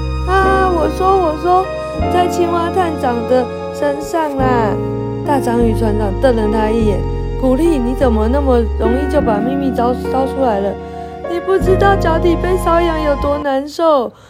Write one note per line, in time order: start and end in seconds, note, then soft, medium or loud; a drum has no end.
0.00 1.95 C2 medium
0.00 1.60 D#4 medium
0.00 0.39 A#4 medium
0.00 1.95 C5 medium
0.00 1.95 A#5 medium
0.00 4.36 D#6 medium
0.41 1.92 D#3 soft
0.41 1.99 A#3 soft
0.41 1.99 C4 soft
0.41 1.99 F#4 medium
0.45 1.59 C5 medium
1.63 2.01 D#5 medium
1.93 4.36 D#3 soft
1.97 3.97 F2 medium
1.97 4.38 A3 soft
1.97 4.40 C#4 soft
1.97 4.36 C#5 medium
1.97 4.36 G#5 medium
2.01 4.42 F4 soft
2.01 3.18 A4 medium
2.01 3.98 F5 medium
3.19 4.16 A4 soft
3.80 4.41 G#4 soft
4.03 muted upright bass stroke soft
4.39 5.55 A#1 medium
4.39 9.20 C#3 soft
4.39 9.21 G#3 medium
4.39 9.20 A#3 soft
4.39 5.25 G#4 medium
4.39 9.16 A#4 medium
4.39 9.20 C5 soft
4.39 9.16 A#5 medium
4.44 6.40 C#4 medium
5.25 5.60 F4 medium
5.61 6.76 G#1 medium
5.61 6.45 F4 medium
6.41 8.84 C#4 soft
6.41 7.65 G#4 medium
6.41 9.21 A#4 soft
6.81 7.96 F1 medium
7.65 7.99 G4 medium
8.01 9.16 C#2 medium
8.01 8.79 G#4 medium
8.85 9.21 C#4 medium
8.85 9.99 F#4 medium
9.15 11.58 D#3 medium
9.15 11.59 F#3 soft
9.15 13.43 F5 medium
9.19 11.57 D#2 medium
9.19 11.62 C#4 soft
9.19 11.58 F#4 medium
9.25 11.63 F5 medium
10.04 11.27 A#4 medium
11.24 11.59 C#5 medium
11.58 13.17 G#1 medium
11.58 13.43 C3 soft
11.58 13.43 F#3 soft
11.58 13.43 A#3 soft
11.58 13.43 A#4 medium
11.58 13.43 G#5 medium
11.58 13.43 C6 medium
11.63 13.43 F4 medium
11.63 13.43 C5 medium
11.63 13.43 D#5 medium
13.20 13.43 D#2 soft